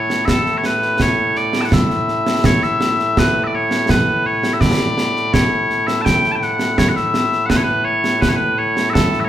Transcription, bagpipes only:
0.00 9.28 A2 medium
0.00 9.28 A3 medium
0.00 9.28 E4 medium
0.00 0.25 C#5 medium
0.25 0.57 A4 medium
0.25 0.29 E5 medium
0.57 0.65 C#5 medium
0.65 1.02 B4 medium
1.02 1.37 C#5 medium
1.37 1.61 D5 medium
1.61 1.73 F#5 medium
1.61 1.65 A5 medium
1.73 2.45 E5 medium
2.45 2.63 C#5 loud
2.63 3.19 E5 loud
3.19 3.44 B4 medium
3.44 3.54 D5 medium
3.44 3.47 E5 medium
3.54 3.90 C#5 loud
3.90 4.26 B4 medium
4.26 4.53 C#5 medium
4.53 4.61 E5 medium
4.61 5.33 D5 loud
5.33 5.87 C#5 loud
5.87 6.01 E5 loud
6.01 6.32 G5 loud
6.01 6.05 A5 loud
6.32 6.43 G5 medium
6.32 6.36 A5 medium
6.43 6.78 F#5 loud
6.78 6.89 C#5 loud
6.89 6.96 F#5 medium
6.96 7.46 E5 loud
7.46 7.57 B4 loud
7.46 7.50 F#5 loud
7.57 7.63 C#5 medium
7.63 7.85 B4 loud
7.84 8.21 C#5 medium
8.21 8.29 B4 medium
8.29 8.36 C#5 medium
8.36 8.58 B4 medium
8.58 8.90 C#5 medium
8.90 9.20 A4 loud
8.90 8.94 E5 loud
9.20 9.24 E5 medium
9.24 9.28 C#5 medium

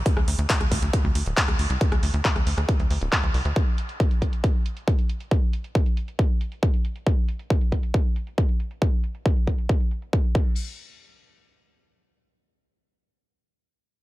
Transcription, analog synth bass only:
0.17 0.25 D2 medium
0.28 0.36 D2 loud
0.39 0.47 D2 medium
0.60 0.69 D2 medium
0.72 0.80 D2 loud
0.82 0.91 D2 loud
1.04 1.13 D2 medium
1.15 1.23 D2 loud
1.26 1.34 D1 medium
1.48 1.56 D2 medium
1.59 1.67 D2 loud
1.70 1.78 C2 medium
1.92 2.00 D2 medium
2.03 2.11 D2 loud
2.14 2.22 D2 medium
2.36 2.44 D2 medium
2.47 2.55 D2 loud
2.58 2.66 D2 loud
2.80 2.88 D2 medium
2.90 2.99 D2 loud
3.01 3.10 D1 medium
3.23 3.32 D2 medium
3.34 3.42 C2 loud
3.45 3.53 D2 medium

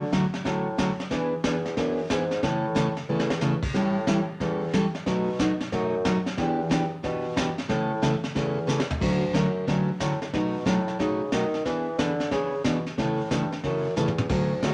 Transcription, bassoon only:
0.00 0.12 D3 medium
0.45 0.98 A2 medium
1.11 1.37 E3 medium
1.44 1.72 E2 loud
1.77 2.05 F#2 medium
2.10 2.38 G#2 medium
2.43 2.95 A2 loud
3.09 3.62 E2 medium
3.74 4.27 A2 medium
4.41 4.73 E2 medium
5.06 5.59 B2 medium
5.72 6.25 F#2 medium
6.38 6.91 E2 medium
7.04 7.56 B2 loud
7.70 8.22 A2 loud
8.36 8.88 E2 medium
9.01 9.33 D2 medium
9.34 9.66 F#2 medium
9.67 9.87 G2 medium
9.89 9.95 G2 soft
10.00 10.20 A2 medium
10.22 10.28 A2 soft
10.34 10.66 B2 medium
10.66 10.98 A2 medium
11.00 11.32 C#3 medium
11.33 11.65 D#3 loud
11.65 11.98 E3 medium
11.99 12.31 D3 loud
12.32 12.64 C#3 medium
12.65 12.85 B2 medium
12.98 13.30 A2 medium
13.31 13.51 G2 loud
13.52 13.58 G2 soft
13.64 13.96 F#2 medium
13.97 14.29 E2 medium
14.30 14.62 D2 medium
14.63 14.74 C#2 medium

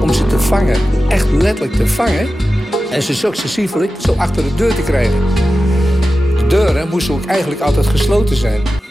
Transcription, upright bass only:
0.09 1.38 F#1 loud
1.73 1.89 G#1 medium
2.06 2.36 D#2 medium
2.40 2.55 G#1 medium
4.05 4.84 F#1 medium
4.88 5.33 F#1 medium
5.36 6.65 C#2 loud
7.01 7.16 F#1 medium
7.67 8.79 G#1 medium

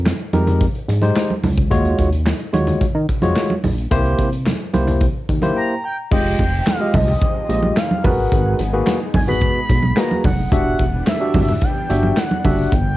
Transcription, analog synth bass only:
0.00 0.13 F2 loud
0.33 0.68 F2 medium
0.88 1.12 G#2 loud
1.43 1.73 C#2 medium
1.71 1.94 D#2 loud
1.99 2.34 D#2 medium
2.53 2.77 D#2 medium
2.81 2.87 D#3 soft
2.95 3.07 D#3 loud
3.22 3.34 F2 medium
3.63 3.87 A#1 medium
3.91 4.15 C2 loud
4.19 4.54 C2 loud
4.74 5.09 C2 medium
5.29 5.52 D#2 medium
6.12 6.35 F1 loud
6.39 6.62 F1 loud
6.94 7.17 C2 medium
7.49 7.72 A#1 loud
8.04 8.28 G#1 loud
8.32 8.55 G#1 loud
8.59 8.82 G#1 loud
9.14 9.49 G#1 medium
9.69 9.93 B1 loud
10.24 10.48 F1 loud
10.52 10.75 E1 loud
10.79 11.03 E1 medium
11.34 11.58 G#1 medium
11.89 12.13 G1 loud
12.45 12.68 F#1 medium
12.72 12.96 G1 loud

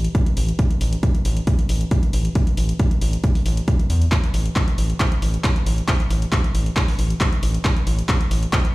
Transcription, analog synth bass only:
0.37 0.52 A1 loud
0.81 0.96 A1 loud
1.25 1.40 A1 loud
1.69 1.84 A1 medium
2.13 2.29 A1 medium
2.57 2.73 A1 loud
3.02 3.17 A1 loud
3.46 3.61 A1 medium
3.90 4.05 E2 medium
4.34 4.49 A1 loud
4.78 4.93 A1 loud
5.22 5.37 A1 medium
5.66 5.81 A1 loud
6.10 6.26 A1 loud
6.54 6.70 A1 loud
6.99 7.14 A1 medium
7.43 7.58 A1 loud
7.87 8.02 A1 loud
8.31 8.46 A1 loud

